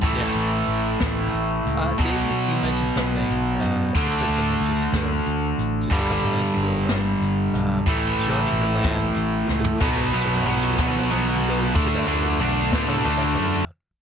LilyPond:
<<
  \new Staff \with { instrumentName = "Overdriven electric guitar" } { \clef bass \time 6/8 \key a \mixolydian \tempo 4. = 61 <a, e a>2. | <b, fis b>2. | <d a d'>2. | <g, d g>2. |
<a, e a>2. | \key b \minor <b, fis b>8 <b, fis b>8 <b, fis b>8 <b, fis b>8 <b, fis b>4 | <d a d'>8 <d a d'>8 <d a d'>8 <d a d'>8 <d a d'>4 | }
  \new Staff \with { instrumentName = "Picked electric bass" } { \clef bass \time 6/8 \key a \mixolydian a,,8 a,,8 a,,8 a,,8 a,,8 cis,8 | b,,8 b,8 b,,8 b,,8 b,,8 fis,8 | d,8 d,8 d,8 d,8 d,8 a,,8 | g,,8 g,8 g,,8 g,,8 g,,8 b,,8 |
a,,8 a,,8 a,,8 a,,8 a,,8 cis,8 | \key b \minor b,,8 b,,8 b,,8 b,,8 b,,8 b,,8 | d,8 d,8 b,,8 a,8 d,8 fis,8 | }
  \new DrumStaff \with { instrumentName = "Drums" } \drummode { \time 6/8 <hh bd>8 hh8 hh8 <hh bd sn>8 hh8 hh8 | <hh bd>8 hh8 hh8 <hh sn>8 hh8 hh8 | <hh bd>8 hh8 hh8 <hh bd sn>8 hh8 hh8 | <hh bd>8 hh8 hh8 <hh sn>8 hh8 hh8 |
<hh bd>8 hh8 hh8 <hh bd sn>8 hh8 sn16 tomfh16 | <cymc bd>8 cymr8 cymr8 <bd cymr sn>8 cymr8 cymr8 | <bd cymr>8 cymr8 cymr8 <bd cymr sn>8 cymr8 cymr8 | }
>>